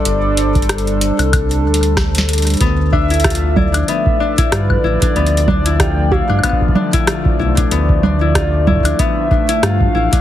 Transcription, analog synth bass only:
X:1
M:4/4
L:1/16
Q:"Swing 16ths" 1/4=94
K:Ddor
V:1 name="Analog synth bass" clef=bass
G,,,6- G,,, C,,3 D,,6 | D,,8 z4 G,,2 A,,, z | D,,6- D,, G,, z6 B,,,2 | D,,8 z4 G,,2 A,,, z |]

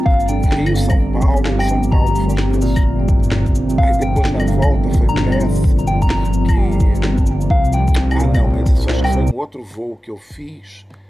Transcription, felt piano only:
X:1
M:4/4
L:1/16
Q:"Swing 16ths" 1/4=129
K:Gm
V:1 name="Felt piano" clef=bass
z2 D,4- D, z8 z | z6 B,,4 C,4- C, z | z4 D,2 C,4 B,, D,4- D, | z8 G,4- G, z3 |
C,4- C, z B,,4- B,, z4 z |]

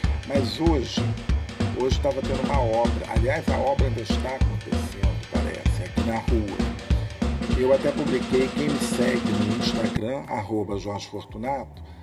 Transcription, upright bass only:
X:1
M:4/4
L:1/8
Q:"Swing" 1/4=193
K:Ador
V:1 name="Upright bass" clef=bass
D,, z G,, z D,, z A,, z | D,, z G,, z D,, z G,,, z | A,,, z D,, z A,,, z E,, z | A,,, z D,, z A,,, z E,, z |
A,,, z D,, z A,,, z E,, z | D,, z B,,, z A,,, z ^C,, z | D,,8- | D,,8 |]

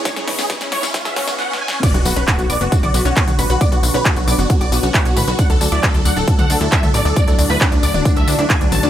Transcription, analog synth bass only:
X:1
M:4/4
L:1/16
Q:1/4=135
K:Bdor
V:1 name="Analog synth bass" clef=bass
z C,, C,, C,, z C,, C,, G,,, z C,, C,, C,, z4 | z B,,, B,,, B,,, z B,,, B,,, F,,, z B,,, B,,, B,,, z B,,, A,,, B,,, | z B,,, B,,, B,,, z B,,, B,,, F,,, z B,,, B,,, B,,, z B,,, A,,, B,,, | z D,, D,, D,, z D,, D,, D,,, z D,, D,, D,, z D,, A,,, D,, |
z D,, D,, D,, z D,, D,, D,,, z D,, D,, D,, z D,, A,,, D,, |]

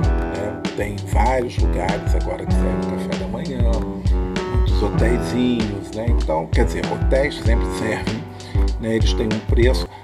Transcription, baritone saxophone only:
X:1
M:4/4
L:1/16
Q:"Swing 16ths" 1/4=97
K:Edor
V:1 name="Baritone saxophone" clef=bass
E,,4 z3 D,, z2 E,,2 z4 | F,,4 z3 G,,3 F,,2 F,2 F,,2 | E,,4 z3 D,, z2 E,,2 z4 | F,,4 z3 G,, z2 F,,2 z2 =F,,2 |]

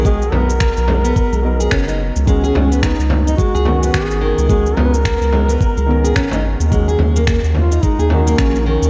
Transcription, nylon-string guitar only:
X:1
M:4/4
L:1/16
Q:"Swing 16ths" 1/4=108
K:C#dor
V:1 name="Nylon-string guitar"
G, z B, z3 G, B,2 G, z G C D z2 | G, G G, B, B, z2 D G, G D, B,3 D,2 | G, z B, z3 G, B,2 G, z G C D z2 | G, G G, A, A, z2 D G, G D, A,3 D,2 |]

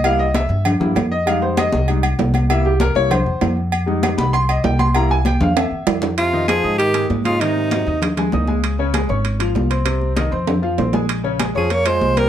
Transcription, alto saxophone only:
X:1
M:4/4
L:1/8
Q:1/4=195
K:Fm
V:1 name="Alto saxophone"
z8 | z8 | z8 | z8 |
z8 | F2 A2 G2 z F | E4 z4 | z8 |
z8 | z3 A d c2 B |]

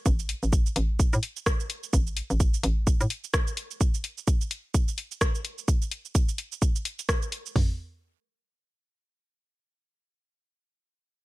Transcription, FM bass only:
X:1
M:4/4
L:1/16
Q:"Swing 16ths" 1/4=128
K:Clyd
V:1 name="FM bass" clef=bass
A,,,2 z A,,,2 z A,,,2 z A,, z6 | A,,,2 z A,,,2 z A,,,2 z A,, z6 | z16 | z16 |
z16 | z16 |]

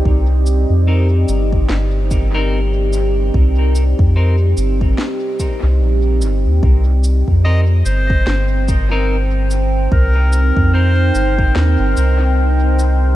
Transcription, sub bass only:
X:1
M:4/4
L:1/16
Q:"Swing 16ths" 1/4=73
K:Cm
V:1 name="Sub bass" clef=bass
C,,3 F,,3 G,,,2 G,,,8 | C,,3 F,,3 G,,,2 z3 C,, B,,,2 G,,, E,, | C,,3 F,,3 G,,,2 G,,,8 | C,,3 F,,3 G,,,2 E,, G,,, C,,6 |]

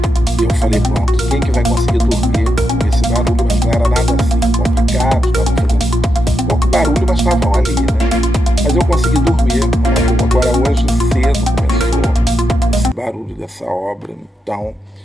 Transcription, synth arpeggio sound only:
X:1
M:4/4
L:1/16
Q:1/4=130
K:Bbm
V:1 name="Synth arpeggio sound"
B, B, B, F B, B, A, C B, G B D B, B, B, F | B, B, A, C B, G B D B, B, B, F B, B, A, C | B, G B D B, B, B, F B, B, A, C B, G B D | B, B, B, F B, B, A, C B, G B, B B, B, B, B, |
B, G B D B, B, B, F B, B, A, C B, G B D | B, B, B, F B, B, A, C B, G B D B, B, B, F | B, B, A, C B, G B D B, B, B, F B, B, A, C |]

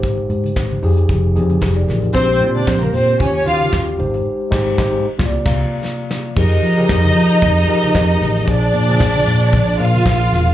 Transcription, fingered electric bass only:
X:1
M:4/4
L:1/16
Q:"Swing 16ths" 1/4=114
K:Fdor
V:1 name="Fingered electric bass" clef=bass
A,,,2 A,,2 A,,,2 F,,2 F,,,2 F,,2 F,,,2 =A,,,2 | B,,,2 B,,2 B,,,2 B,,2 E,,2 E,2 E,,2 A,,,2 | z2 A,,,2 A,,,2 z C,,2 C,,2 z4 z | F,,2 F,2 F,,2 F,2 F,,2 F,2 F,,2 =A,,,2 |
B,,,2 B,,2 B,,,2 B,,2 B,,,2 B,,2 B,,,2 =E,,,2 |]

